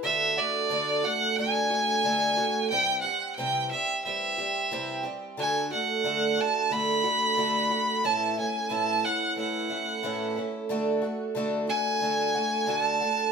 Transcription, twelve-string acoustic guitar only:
X:1
M:4/4
L:1/8
Q:1/4=90
K:Dlyd
V:1 name="Twelve-string acoustic guitar"
[D,A,DF] [A,DF] [D,A,DF] [A,DF] [D,A,DF] [A,DF] [D,A,DF] [A,DF] | [=C,E,=G,=C=G] [G,CG] [C,E,G,CG] [G,CG] [E,G,CG] [G,CG] [C,E,G,CG] [G,CG] | [D,A,DF] [A,DF] [D,A,DF] [A,DF] [D,A,DF] [A,DF] [D,A,DF] [A,DF] | [A,,E,A,CE] [A,CE] [A,,E,A,CE] [A,CE] [E,A,CE] [A,CE] [A,,E,A,CE] [A,CE] |
[D,A,DF] [A,DF] [D,A,DF] [A,DF] [D,A,DF] [A,DF] [D,A,DF] [A,DF] |]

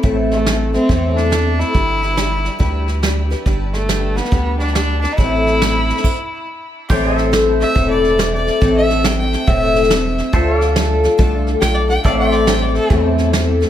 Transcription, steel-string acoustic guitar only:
X:1
M:4/4
L:1/8
Q:"Swing" 1/4=140
K:Am
V:1 name="Steel-string acoustic guitar"
[A,,E,A,CEA]2 [A,CEA] [A,CEA] [A,,E,A,CEA]2 [A,CEA]2 | [G,DGB]2 [G,DGB]2 [G,DGB]2 [G,DGB] [DGB] | [G,DGB]2 [G,DGB] [DGB] [G,DGB]2 [G,DGB] [DGB] | [A,,E,A,CEA]2 [A,CEA]2 z4 |
[A,,E,A,CEA]2 [A,CEA]2 [A,,E,A,CEA]2 [A,CEA]2 | [A,,E,A,CEA]2 [A,CEA]2 [A,,E,A,CEA]2 [A,CEA]2 | [D,A,DFA]2 [A,DFA] [DFA] [D,A,DFA]2 [A,DFA] [DFA] | [A,,E,A,CEA]2 [A,CEA]2 [A,,E,A,CEA]2 [A,CEA] [A,CEA] |]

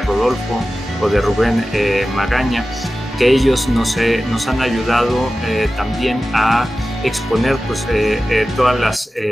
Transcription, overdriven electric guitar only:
X:1
M:4/4
L:1/8
Q:1/4=107
K:F#m
V:1 name="Overdriven electric guitar"
[A,CFA] [A,CFA] [A,CFA] [A,CFA] [A,CFA] [A,CFA] [A,CFA] [A,CFA] | [A,DFA] [A,DFA] [A,DFA] [A,DFA] [A,DFA] [A,DFA] [A,DFA] [A,DFA] | [A,CEA] [A,CEA] [A,CEA] [A,CEA] [A,CEA] [A,CEA] [A,CEA] [A,CEA] | [A,CFA] [A,CFA] [A,CFA] [A,CFA] [A,CFA] [A,CFA] [A,CFA] [A,CFA] |]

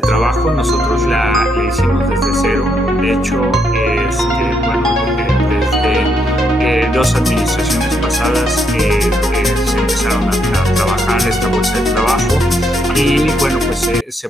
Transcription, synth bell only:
X:1
M:4/4
L:1/8
Q:1/4=137
K:Bbm
V:1 name="Synth bell"
d'3 c'3 e'2- | e'2 d'6 | c'3 b3 a2- | a2 g6 |
z8 | z8 | z8 | z8 |]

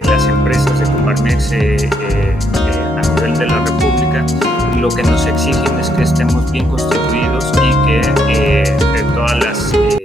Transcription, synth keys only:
X:1
M:4/4
L:1/16
Q:"Swing 16ths" 1/4=96
K:Db
V:1 name="Synth keys"
[D,A,Ecf]3 [D,A,Ecf]12- [D,A,Ecf] | [E,B,Gdf]3 [E,G,B,df]12- [E,G,B,df] | [E,B,Gdf]3 [E,B,Gdf]8 [E,B,Gde]3 [E,B,Gdf] z | [D,A,Ecf]3 [D,A,Edf]12- [D,A,Edf] |]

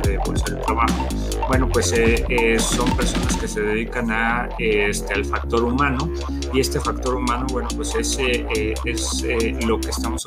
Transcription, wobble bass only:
X:1
M:4/4
L:1/16
Q:1/4=141
K:Fm
V:1 name="Wobble bass" clef=bass
F,,,6 C,,4 A,,,4 F,,2- | F,,2 F,,, C,,2 F,,,6 F,,, A,,,3 C,, | F,,,16 | D,,16 |
B,,,16 | C,,16 |]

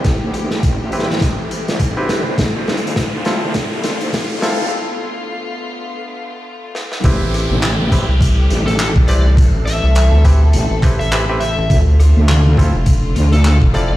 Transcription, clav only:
X:1
M:4/4
L:1/16
Q:"Swing 16ths" 1/4=103
K:Am
V:1 name="Clav"
z6 [CEGB] z6 [CEGB]2 z | z6 [CEFA] z6 z [CEFA] z | z16 | [CEGB]6 [CEGB] z6 z [CEGB] z |
z6 [CEGB] z3 [CEGB] z [CEGB] [CEGB] z2 | z6 [CEFA] z6 z [CEFA] z |]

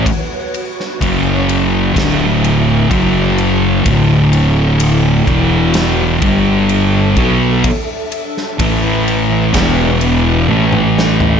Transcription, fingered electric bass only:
X:1
M:4/4
L:1/8
Q:1/4=63
K:D
V:1 name="Fingered electric bass" clef=bass
z2 F,,,2 D,,,2 F,,,2 | D,,,3 E,,,2 G,,,2 B,,, | z2 A,,,2 E,,,2 A,,,2 |]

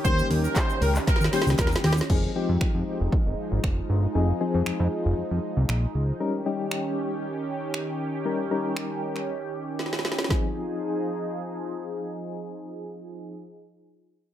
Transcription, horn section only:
X:1
M:4/4
L:1/16
Q:1/4=117
K:Fm
V:1 name="Horn section"
c2 z B c2 B z B2 c z B z G z | z16 | z16 | z16 |
z16 | z16 | z16 |]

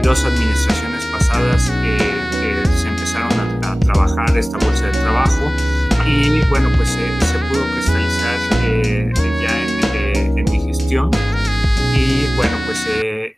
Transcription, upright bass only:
X:1
M:4/4
L:1/8
Q:"Swing 16ths" 1/4=92
K:C#dor
V:1 name="Upright bass" clef=bass
C,,2 D,,2 B,,,2 D,,2 | E,,2 A,,,2 D,,2 ^B,,,2 | C,,2 A,,,2 B,,,2 D,,2 | E,,2 A,,,2 D,,2 ^B,,,2 |
C,,2 G,,,2 B,,,2 D,,2 |]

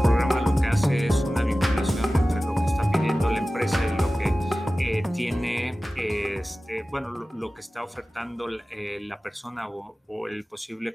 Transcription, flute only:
X:1
M:4/4
L:1/16
Q:"Swing 16ths" 1/4=114
K:Db
V:1 name="Flute"
a6 z8 z2 | g2 a4 b2 a2 =g4 a2- | a6 z8 z2 | g2 a4 b2 b g g3 b c'2- |
c'12 z4 |]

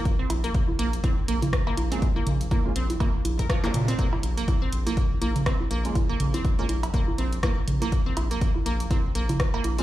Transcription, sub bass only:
X:1
M:4/4
L:1/8
Q:"Swing 16ths" 1/4=122
K:Bbm
V:1 name="Sub bass" clef=bass
z B,,, z B,,, z B,,, z B,,, | z B,,, z B,,, z B,,, z B,, | z B,,, z B,,, z B,,, z B,,, | z B,,, z B,,, z B,,, z B,,, |
z B,,, z B,,, z B,,, z B,,, |]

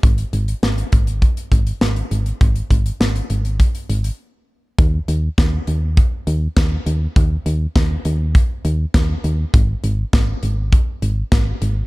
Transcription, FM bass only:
X:1
M:4/4
L:1/16
Q:1/4=101
K:Abdor
V:1 name="FM bass" clef=bass
A,,,2 A,,,2 A,,,2 A,,,3 z A,,,2 A,,,2 A,,,2 | A,,,2 A,,,2 A,,,2 A,,,3 z A,,,2 z4 | E,,2 E,,2 E,,2 E,,3 z E,,2 E,,2 E,,2 | E,,2 E,,2 E,,2 E,,3 z E,,2 E,,2 E,,2 |
A,,,2 A,,,2 A,,,2 A,,,3 z A,,,2 A,,,2 A,,,2 |]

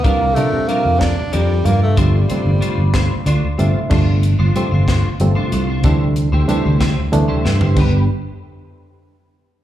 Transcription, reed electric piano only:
X:1
M:6/8
L:1/8
Q:3/8=62
K:Ddor
V:1 name="Reed electric piano" clef=bass
[C,F,G,_B,D] [_B,,C,F,G,D]3 z [C,F,G,B,F] | [C,F,G,A,D] [C,F,G,A,C]3 d [C,F,G,A,Ce] | [C,F,G,A,D] z [C,F,G,A,C] z [C,F,G,A,C] z | [C,E,G,A,D] z [C,E,G,A,D] z [C,E,G,A,D] z |
[D,G,B,DG] z4 z |]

